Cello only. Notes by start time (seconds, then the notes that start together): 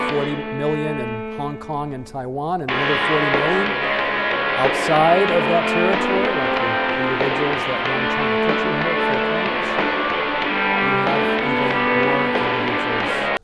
Already playing: B3
0.10 A3
2.70 G#3
3.65 G#3
4.32 F3
4.97 G#3
5.29 A3
5.60 A3
5.93 B3
6.24 C4
6.58 C4
7.89 A3
8.84 A3
9.46 F3
10.14 F3
10.44 G3
11.08 A3
11.40 B3
11.71 B3
13.00 G#3